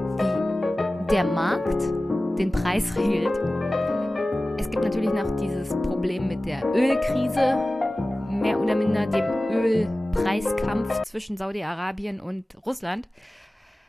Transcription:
Already playing: C2 C3 G#4 C5
0.19 C5 D#5
0.34 F3 G#3 D#4
0.62 A#4 C#5
0.77 F2 A4 D#5
1.09 A4 C#5
1.22 F3 A3 C#4 D#4
1.51 A4 C#5
1.65 C#2 F3 F4 G#4
2.10 F3 A3 C#4 D#4
2.54 A#1
2.96 G#3 A#3 C#4 F4 A#4
3.25 G#4 C5
3.42 F1 F2
3.61 D5
3.72 C5 D#5
3.87 G#3 A#3 C#4
4.16 G#4 D5
4.32 D2
4.76 F3 C4 D4 G#4 C5
5.06 G#4 C#5
5.24 C#2
5.70 F3 B3 C#4 D#4
6.18 C2
6.62 A#3 C4 D#4 A#4 C#5
6.90 C5 D#5
7.09 G1
7.36 D#5 G5
7.52 A#3 C4 D#4
7.81 C#5 F5
7.98 C2
8.41 A#3 C4 C#4 E4 G4 A#4
8.69 G#4 C5
8.85 G1 G2
9.13 C5 E5
9.28 A#3 C4 C#4 E4
9.56 A#4 C#5
9.74 F2
10.16 G#3 D#4 F4 A#4
10.45 G#4 C5
10.62 C2
10.90 C5 D#5

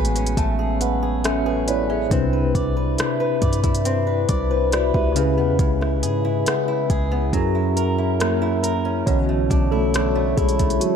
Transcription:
Already playing: A1 A2 C#3 F#3 G#3 A3 B3 C#4 G#4 B4 G#5
0.05 closed hi-hat
0.16 C#4, closed hi-hat
0.27 closed hi-hat
0.37 A1 A3 A5, kick, closed hi-hat
0.59 G#4
0.81 B4 F#5, closed hi-hat
1.03 G#4
1.24 C#4 A4 E5, cross-stick, closed hi-hat
1.46 G#4 B4
1.68 E4 B4 C#5 D5, closed hi-hat
1.90 C#4 G#4 E5
2.10 C2 C3 C4 D4 E4 B4, kick, closed hi-hat
2.14 B4
2.33 B4
2.55 C2 D5, kick, closed hi-hat
2.77 B4
2.98 E4, cross-stick, closed hi-hat
3.20 B4
3.42 G2 D5, kick, closed hi-hat
3.53 closed hi-hat
3.64 E4, kick, closed hi-hat
3.75 closed hi-hat
3.85 C4, closed hi-hat
4.07 B4
4.29 C2 D5, kick, closed hi-hat
4.51 E4 B4 C5
4.72 E4 F#4 D5, cross-stick, closed hi-hat
4.94 C#2 G4 B4 E5, kick
5.15 C#3 G#3 C#4 E4 G#4, closed hi-hat
5.19 B4
5.38 E2 B3
5.59 C#2 C#3, kick, closed hi-hat
5.81 E4, cross-stick
6.03 G#2 G#4, closed hi-hat
6.25 E4
6.46 B3, cross-stick, closed hi-hat
6.68 E4
6.90 C#2 G#4, kick, closed hi-hat
7.11 B3
7.32 F#2 F#3 C#4 E4 G#4 A#4, kick, closed hi-hat
7.37 A#4
7.55 E4
7.76 A#4, closed hi-hat
7.98 E4
8.20 A#3 C#4 A#4, cross-stick, closed hi-hat
8.42 E4
8.63 A#4, closed hi-hat
8.85 C#4
9.06 B1 B2 D3 E3 F#3 B3 C#4 E4 C#5, kick, closed hi-hat
9.29 A3
9.50 B1 D4, kick, closed hi-hat
9.71 A3 E4 A4
9.94 D4, cross-stick, closed hi-hat
10.15 A3
10.37 B1 G#3 E4 G#4, kick, closed hi-hat
10.49 closed hi-hat
10.59 A3, kick, closed hi-hat
10.70 closed hi-hat
10.80 F#3 F#4, closed hi-hat

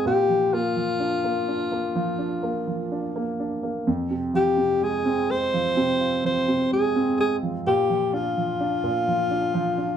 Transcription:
0.06 A#2 G4
0.29 F3
0.53 A#3 F4
0.76 F3
1.00 D4
1.24 A#3
1.48 D4
1.72 A#3
1.95 F3
2.19 D4
2.43 A#3
2.67 F3
2.92 D4
3.16 A#3
3.40 D4
3.63 A#3
3.87 F2
4.11 C3
4.34 F3 G4
4.57 C3
4.82 G#3 G#4
5.06 C4
5.30 G#3 C5
5.54 F3
5.77 C3
6.01 F4
6.24 F3 C5
6.48 C3
6.72 G#3 G#4
6.96 C4
7.19 G#3 G#4
7.43 F3
7.67 A#2 G4
7.90 F3
8.13 D4 F4
8.37 F3
8.60 D4
8.84 A#2
9.08 F3
9.31 D4
9.54 F3
9.78 D4

